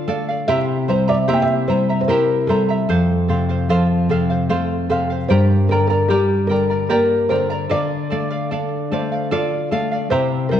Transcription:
0.00 0.44 D3 medium
0.08 0.47 A3 soft
0.08 0.28 A4 medium
0.08 0.28 D5 medium
0.08 0.27 F5 medium
0.28 0.48 D5 soft
0.28 0.48 F5 medium
0.48 2.85 C3 medium
0.48 0.88 E4 medium
0.48 0.88 G4 medium
0.48 0.87 C5 medium
0.48 0.57 E5 medium
0.48 0.88 E5 medium
0.48 0.88 A#5 medium
0.88 1.27 G3 soft
0.88 1.08 E4 medium
0.88 1.08 C5 soft
0.88 1.08 C5 medium
0.88 1.07 E5 medium
0.88 1.06 A#5 medium
1.08 1.27 E4 soft
1.08 1.14 D5 medium
1.08 1.28 E5 soft
1.08 1.27 A#5 medium
1.28 1.67 A#3 soft
1.28 1.68 E4 medium
1.28 1.68 G4 medium
1.28 1.67 C5 medium
1.28 1.35 E5 medium
1.28 1.69 E5 medium
1.28 1.69 A#5 medium
1.33 1.42 G5 medium
1.42 1.67 E5 medium
1.68 2.08 G3 soft
1.68 1.89 E4 soft
1.68 1.99 C5 medium
1.68 1.89 C5 soft
1.68 1.89 E5 medium
1.68 1.88 A#5 medium
1.89 2.08 E4 soft
1.89 2.09 E5 soft
1.89 2.09 A#5 soft
2.01 2.08 C5 medium
2.08 2.48 E4 soft
2.08 2.48 E4 medium
2.08 2.49 G4 medium
2.08 2.46 A#4 medium
2.08 2.48 C5 medium
2.08 2.49 E5 medium
2.08 2.49 A#5 medium
2.47 2.88 G3 medium
2.47 2.69 E4 medium
2.47 4.85 A4 medium
2.47 2.69 C5 medium
2.47 2.69 E5 medium
2.47 2.68 A#5 medium
2.69 2.88 E4 soft
2.69 2.90 E5 soft
2.69 2.89 A#5 soft
2.89 5.26 F2 medium
2.89 3.27 A4 medium
2.89 3.28 C5 medium
2.89 3.29 F5 medium
3.28 3.68 C3 soft
3.28 3.49 A4 soft
3.28 3.49 C5 medium
3.28 3.48 F5 medium
3.49 3.69 C5 soft
3.49 3.69 F5 medium
3.69 4.08 F3 soft
3.69 4.09 A4 medium
3.69 4.10 C5 medium
3.69 4.10 F5 medium
4.09 4.49 C3 soft
4.09 4.30 A4 medium
4.09 4.29 C5 medium
4.09 4.29 F5 medium
4.30 4.49 C5 soft
4.30 4.49 F5 soft
4.49 4.89 A3 medium
4.49 4.89 A4 medium
4.49 4.89 C5 medium
4.49 4.90 F5 medium
4.89 5.29 C3 soft
4.89 5.10 A4 medium
4.89 5.10 C5 medium
4.89 5.09 F5 medium
5.10 5.30 C5 soft
5.10 5.30 F5 soft
5.28 7.67 G2 medium
5.28 5.71 G4 medium
5.28 5.70 A#4 medium
5.28 5.67 C5 medium
5.28 5.71 D5 medium
5.28 5.70 G5 medium
5.28 5.71 A#5 medium
5.69 6.09 D3 soft
5.69 5.86 A#4 medium
5.69 5.90 A#4 medium
5.69 5.89 D5 medium
5.69 5.91 G5 medium
5.69 5.89 A#5 medium
5.87 6.08 A#4 medium
5.87 6.09 A#4 soft
5.87 6.09 D5 soft
5.87 6.10 A#5 medium
6.08 6.49 G3 soft
6.08 6.51 G4 medium
6.08 6.50 G4 medium
6.08 6.49 A#4 medium
6.08 6.49 D5 medium
6.08 6.48 G5 medium
6.08 6.50 A#5 medium
6.47 6.89 D3 soft
6.47 6.86 A#4 medium
6.47 6.70 A#4 soft
6.47 6.69 D5 soft
6.47 6.70 G5 soft
6.51 6.69 A#5 medium
6.70 6.89 A#4 soft
6.70 6.89 D5 soft
6.70 6.89 A#5 soft
6.89 7.30 A#3 soft
6.89 7.31 G4 medium
6.89 7.32 A#4 medium
6.89 7.29 A#4 medium
6.89 7.30 D5 medium
6.89 7.29 G5 medium
6.89 7.30 A#5 medium
7.29 7.70 D3 soft
7.29 7.50 A#4 medium
7.29 7.72 C5 medium
7.29 7.50 D5 medium
7.29 7.51 G5 medium
7.29 7.49 A#5 medium
7.50 7.69 A#4 soft
7.50 7.68 D5 soft
7.50 7.71 A#5 soft
7.69 10.08 D3 medium
7.69 8.09 A4 medium
7.69 8.10 D5 medium
7.69 9.68 D5 medium
7.69 8.11 F5 medium
8.10 8.51 A3 soft
8.10 8.31 A4 medium
8.10 8.31 D5 medium
8.10 8.29 F5 medium
8.30 8.50 D5 soft
8.30 8.51 F5 soft
8.51 8.91 D4 soft
8.51 8.90 A4 medium
8.51 8.91 D5 medium
8.51 8.92 F5 medium
8.91 9.31 A3 soft
8.91 9.12 A4 medium
8.91 9.29 C5 medium
8.91 9.12 D5 medium
8.91 9.11 F5 medium
9.12 9.30 D5 soft
9.12 9.31 F5 soft
9.31 9.71 F4 soft
9.31 9.70 A4 medium
9.31 9.71 D5 medium
9.31 9.69 D5 medium
9.31 9.71 F5 medium
9.71 10.11 A3 soft
9.71 9.92 A4 medium
9.71 9.92 D5 medium
9.71 10.09 F5 medium
9.71 9.90 F5 medium
9.91 10.11 D5 soft
9.91 10.11 F5 soft
10.10 10.60 C3 medium
10.10 10.51 E4 medium
10.10 10.52 G4 medium
10.10 10.53 C5 medium
10.10 10.50 C5 medium
10.10 10.51 E5 medium
10.10 10.52 A#5 medium
10.49 10.60 G3 soft
10.49 10.60 E4 soft
10.49 10.60 A#4 medium
10.49 10.60 C5 medium
10.49 10.60 E5 soft
10.49 10.60 A#5 medium

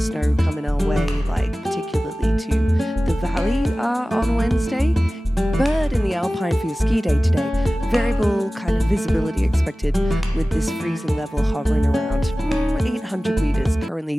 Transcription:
0.10 0.22 E4 medium
0.10 cabasa soft
0.22 0.36 C#2 medium
0.22 cabasa medium
0.39 0.49 E2 medium
0.39 0.50 E4 loud
0.39 cabasa soft
0.51 cabasa soft
0.67 1.34 E1 medium
0.67 cabasa soft
0.79 0.95 G3 medium
0.79 cabasa medium
0.96 1.03 E3 medium
0.96 cabasa soft
1.08 finger snap medium
1.08 cabasa soft
1.25 cabasa soft
1.37 1.51 A1 loud
1.37 1.52 A3 medium
1.37 kick medium
1.37 cabasa medium
1.53 1.65 E4 medium
1.53 cabasa soft
1.65 1.93 G4 medium
1.65 cabasa soft
1.83 cabasa soft
1.94 2.03 A4 medium
1.94 kick loud
1.94 cabasa medium
2.11 cabasa soft
2.22 2.36 A1 loud
2.22 2.38 A3 medium
2.22 cabasa soft
2.40 cabasa soft
2.51 2.65 C#2 medium
2.51 2.78 A3 medium
2.51 cabasa medium
2.67 2.78 E2 medium
2.67 cabasa soft
2.79 3.07 C#4 medium
2.79 cabasa soft
2.96 3.62 E1 medium
2.96 cabasa soft
3.08 3.18 A4 medium
3.08 kick medium
3.08 cabasa medium
3.24 3.35 E4 medium
3.24 cabasa soft
3.36 3.64 C#4 medium
3.36 finger snap medium
3.36 cabasa soft
3.54 cabasa soft
3.65 3.81 A3 medium
3.65 kick loud
3.65 cabasa medium
3.83 cabasa soft
3.95 cabasa soft
4.11 4.22 A3 medium
4.11 cabasa soft
4.22 4.47 A1 medium
4.22 4.37 E4 medium
4.22 cabasa medium
4.39 4.49 A3 medium
4.39 cabasa soft
4.51 4.65 A1 medium
4.51 4.67 A3 medium
4.51 kick loud
4.51 cabasa soft
4.67 4.79 E4 medium
4.67 cabasa soft
4.79 4.94 C#2 medium
4.79 cabasa medium
4.96 5.06 E2 medium
4.96 5.08 E4 loud
4.96 cabasa soft
5.09 cabasa soft
5.25 5.91 E1 medium
5.25 cabasa soft
5.37 5.53 G3 medium
5.37 cabasa medium
5.53 5.60 E3 medium
5.53 cabasa soft
5.66 finger snap medium
5.66 cabasa soft
5.83 cabasa soft
5.94 6.08 A1 loud
5.94 6.09 A3 medium
5.94 kick medium
5.94 cabasa medium
6.11 6.22 E4 medium
6.11 cabasa soft
6.23 6.50 G4 medium
6.23 cabasa soft
6.40 cabasa soft
6.51 6.61 A4 medium
6.51 kick loud
6.51 cabasa medium
6.69 cabasa soft
6.80 6.94 A1 loud
6.80 6.96 A3 medium
6.80 cabasa soft
6.97 cabasa soft
7.08 7.22 C#2 medium
7.08 7.36 A3 medium
7.08 cabasa medium
7.24 7.35 E2 medium
7.24 cabasa soft
7.37 7.64 C#4 loud
7.37 cabasa soft
7.53 8.19 E1 medium
7.53 cabasa soft
7.65 7.75 A4 medium
7.65 kick medium
7.65 cabasa medium
7.83 7.93 E4 medium
7.83 cabasa soft
7.94 8.22 C#4 medium
7.94 finger snap medium
7.94 cabasa soft
8.11 cabasa soft
8.23 8.39 A3 medium
8.23 kick medium
8.23 cabasa medium
8.40 cabasa soft
8.52 cabasa soft
8.68 8.78 G1 medium
8.68 8.79 A3 loud
8.68 cabasa soft
8.80 8.94 A1 loud
8.80 8.95 E4 medium
8.80 cabasa medium
8.96 9.07 A3 medium
8.96 cabasa soft
9.08 9.22 G1 loud
9.08 9.24 A3 medium
9.08 kick loud
9.08 cabasa soft
9.25 9.36 E4 medium
9.25 cabasa soft
9.37 9.51 B1 medium
9.37 cabasa medium
9.53 9.64 D2 medium
9.53 9.65 E4 loud
9.53 cabasa soft
9.66 cabasa soft
9.82 10.48 D1 medium
9.82 cabasa soft
9.94 10.10 G3 loud
9.94 cabasa medium
10.10 10.17 E3 medium
10.10 cabasa soft
10.23 finger snap medium
10.23 cabasa soft
10.40 cabasa soft
10.51 10.65 G1 loud
10.51 10.66 A3 medium
10.51 kick medium
10.51 cabasa medium
10.68 10.79 E4 medium
10.68 cabasa soft
10.80 10.96 E3 medium
10.80 cabasa soft
10.97 cabasa soft
11.08 11.18 A4 medium
11.08 kick loud
11.08 cabasa medium
11.26 cabasa soft
11.37 11.51 G1 medium
11.37 11.53 A3 medium
11.37 cabasa soft
11.54 cabasa soft
11.65 11.79 B1 medium
11.65 11.93 A3 medium
11.65 cabasa medium
11.82 11.92 D2 medium
11.82 cabasa soft
11.94 12.21 C#4 loud
11.94 cabasa soft
12.10 12.76 D1 medium
12.10 cabasa soft
12.22 12.32 A4 medium
12.22 kick medium
12.22 cabasa medium
12.39 12.50 E4 medium
12.39 cabasa soft
12.51 12.78 C#4 medium
12.51 finger snap medium
12.51 cabasa soft
12.69 cabasa soft
12.79 12.95 A3 medium
12.79 kick medium
12.79 cabasa medium
12.97 cabasa soft
13.09 cabasa soft
13.25 13.36 A3 medium
13.25 cabasa soft
13.37 13.62 G1 medium
13.37 13.52 E4 medium
13.37 cabasa medium
13.54 13.65 A3 medium
13.54 cabasa soft
13.65 13.79 D2 loud
13.65 13.82 A3 loud
13.65 kick loud
13.65 cabasa soft
13.82 13.88 E4 medium
13.82 cabasa soft

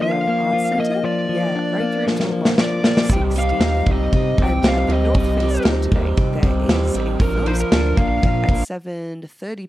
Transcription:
0.00 0.52 F3 medium
0.00 0.26 A#3 medium
0.00 1.54 D4 medium
0.00 0.79 F5 loud
0.27 0.77 A#3 medium
0.53 1.02 F3 medium
0.78 1.79 A#3 medium
0.78 1.03 D#5 medium
1.04 1.28 F3 medium
1.04 2.03 D5 medium
1.29 2.05 F3 medium
1.56 3.15 D4 medium
1.80 2.31 A#3 medium
2.06 2.57 F3 medium
2.06 snare medium
2.20 snare medium
2.32 2.82 A#3 medium
2.45 snare medium
2.58 3.09 F3 medium
2.58 3.13 D5 medium
2.58 snare loud
2.84 3.15 A#3 medium
2.84 snare medium
2.97 snare medium
3.09 3.53 C2 loud
3.09 3.35 C3 medium
3.09 3.34 G3 medium
3.09 3.35 G3 medium
3.09 3.36 C4 medium
3.09 3.36 D#4 medium
3.09 3.36 G4 loud
3.09 kick loud
3.09 ride medium
3.13 3.19 G5 loud
3.35 3.85 G3 medium
3.35 4.12 G3 medium
3.35 3.86 C4 medium
3.35 3.87 D#4 medium
3.35 3.88 G4 medium
3.35 3.90 F5 loud
3.35 ride medium
3.60 3.82 D#2 loud
3.60 5.67 D#4 medium
3.60 snare loud
3.60 ride medium
3.86 4.08 C2 medium
3.86 4.36 G3 medium
3.86 4.38 C4 medium
3.86 4.39 D#4 medium
3.86 4.40 G4 medium
3.86 kick medium
3.86 ride medium
3.92 4.42 D#5 medium
4.13 4.34 C3 loud
4.13 4.64 G3 medium
4.13 kick medium
4.13 ride medium
4.37 4.60 C2 loud
4.37 4.61 G3 medium
4.37 4.63 C4 medium
4.37 4.90 C4 medium
4.37 4.63 D#4 medium
4.37 4.65 G4 medium
4.37 kick medium
4.37 ride medium
4.43 4.67 G5 medium
4.62 4.85 C2 loud
4.62 4.87 G3 medium
4.62 5.16 G3 medium
4.62 4.88 C4 medium
4.62 4.89 D#4 medium
4.62 4.91 G4 medium
4.62 snare loud
4.62 ride medium
4.68 4.92 F5 loud
4.88 5.16 D2 loud
4.88 5.14 G3 medium
4.88 5.15 C4 medium
4.88 5.93 C4 medium
4.88 5.16 D#4 medium
4.88 5.16 G4 medium
4.88 ride medium
4.93 5.64 D#5 medium
5.14 5.59 C2 loud
5.14 5.41 C3 medium
5.14 5.38 G3 medium
5.14 5.41 G3 medium
5.14 5.40 C4 medium
5.14 5.40 D#4 loud
5.14 5.42 G4 medium
5.14 kick loud
5.14 ride medium
5.40 5.91 G3 medium
5.40 6.18 G3 medium
5.40 5.92 C4 medium
5.40 5.93 D#4 medium
5.40 5.93 G4 medium
5.40 ride medium
5.65 5.87 D2 medium
5.65 7.27 D#4 medium
5.65 snare loud
5.65 ride medium
5.92 6.14 D#2 medium
5.92 6.41 G3 medium
5.92 6.06 A#3 medium
5.92 6.43 C4 medium
5.92 6.43 D#4 medium
5.92 kick loud
5.92 ride medium
5.96 6.44 G4 medium
6.06 6.43 C4 medium
6.17 6.39 C3 loud
6.17 6.69 G3 medium
6.17 kick medium
6.17 ride medium
6.42 6.65 C2 loud
6.42 6.68 G3 medium
6.42 6.68 C4 medium
6.42 6.95 C4 medium
6.42 6.70 D#4 medium
6.42 6.70 G4 medium
6.42 kick medium
6.42 ride medium
6.68 6.91 D#2 loud
6.68 6.93 G3 medium
6.68 7.21 G3 medium
6.68 6.94 C4 medium
6.68 6.95 D#4 medium
6.68 snare loud
6.68 ride medium
6.72 6.95 G4 medium
6.94 7.17 A1 medium
6.94 7.20 G3 medium
6.94 7.20 C4 medium
6.94 7.27 C4 medium
6.94 7.21 D#4 medium
6.94 7.21 G4 medium
6.94 ride medium
7.19 7.64 A#1 loud
7.19 7.46 A#2 medium
7.19 7.46 D3 medium
7.19 7.43 F3 medium
7.19 7.45 F3 medium
7.19 7.44 A#3 medium
7.19 7.45 D4 medium
7.19 7.46 A#4 medium
7.19 7.47 A#4 loud
7.19 kick loud
7.19 ride medium
7.44 7.95 F3 medium
7.44 8.22 F3 medium
7.44 7.95 A#3 medium
7.44 7.97 D4 medium
7.44 7.98 A#4 medium
7.44 7.53 C5 loud
7.44 ride medium
7.60 8.00 A#4 medium
7.72 7.94 D2 loud
7.72 8.65 D4 medium
7.72 snare loud
7.72 ride medium
7.96 8.19 A#1 medium
7.96 8.47 F3 medium
7.96 8.48 A#3 medium
7.96 8.49 D4 medium
7.96 8.50 A#4 medium
7.96 8.65 F5 loud
7.96 kick medium
7.96 ride medium
8.23 8.45 A#2 medium
8.23 8.65 F3 medium
8.23 kick medium
8.23 ride medium
8.48 8.65 A#1 medium
8.48 8.65 F3 medium
8.48 8.65 A#3 medium
8.48 8.65 D4 medium
8.48 8.65 A#4 medium
8.48 kick medium
8.48 ride medium

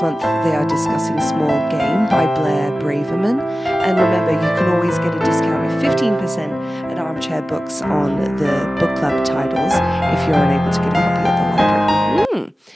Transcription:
0.00 0.20 C3 medium
0.00 0.25 G3 soft
0.00 0.26 E4 soft
0.00 0.25 G4 soft
0.00 0.23 C5 medium
0.00 0.23 E5 medium
0.00 0.25 G5 medium
0.00 0.25 B5 medium
0.21 2.09 A2 medium
0.21 1.16 C5 medium
0.21 1.16 E5 medium
0.21 0.68 A5 medium
0.56 1.79 E3 soft
0.71 0.88 B5 medium
0.86 1.82 A3 soft
0.86 1.20 A5 medium
1.18 2.10 C4 soft
1.18 1.51 G5 medium
1.49 1.79 E5 medium
1.80 2.12 A3 soft
1.80 2.09 F5 medium
2.11 3.95 C3 medium
2.11 3.63 C5 medium
2.11 3.63 E5 medium
2.11 3.63 G5 medium
2.45 3.65 G3 soft
2.76 3.36 E4 soft
3.08 3.67 G4 soft
3.38 3.97 E4 soft
3.65 3.98 G4 soft
3.65 3.73 F5 medium
3.73 3.80 G5 medium
3.80 3.99 F5 medium
3.97 4.60 A2 medium
3.97 4.87 A4 medium
3.97 4.56 C5 medium
3.97 4.45 E5 medium
4.31 4.91 E3 soft
4.43 4.59 D5 medium
4.57 4.87 C5 medium
4.61 5.22 A2 soft
4.88 5.54 E3 soft
4.88 5.22 B4 medium
5.21 5.85 A2 soft
5.21 5.82 C4 medium
5.21 5.82 E4 medium
5.21 5.81 A4 medium
5.55 5.86 E3 soft
5.85 7.79 C3 medium
5.85 7.12 G4 soft
5.85 7.12 C5 soft
5.85 7.11 E5 medium
6.19 7.46 G3 soft
6.51 7.15 C4 soft
6.83 7.49 E4 soft
7.16 7.80 C4 soft
7.51 7.82 E4 soft
7.83 9.71 C2 soft
7.83 9.71 C3 medium
8.16 9.40 G3 soft
8.45 9.11 C4 soft
8.45 8.75 D5 medium
8.77 9.08 D5 medium
8.81 9.72 E4 medium
9.09 9.72 C4 soft
9.09 9.70 G4 medium
9.09 9.54 E5 medium
9.56 9.72 G5 medium
9.71 11.54 F1 medium
9.71 11.54 F2 medium
9.71 10.34 C5 medium
9.71 10.01 G#5 medium
10.02 11.24 C3 medium
10.02 10.35 F5 medium
10.33 10.96 F3 soft
10.33 11.23 C5 medium
10.33 10.97 G5 medium
10.66 11.56 G#3 medium
10.95 11.57 F3 medium
10.95 11.24 F5 medium
11.25 11.58 G5 medium
11.58 12.25 G#1 medium
11.58 12.25 G#2 medium
11.58 12.25 C5 medium
11.58 12.25 D#5 medium
11.58 11.90 G#5 loud
11.88 12.25 D#3 medium
11.88 12.21 A#5 loud
12.18 12.25 C4 medium
12.18 12.25 G#5 medium

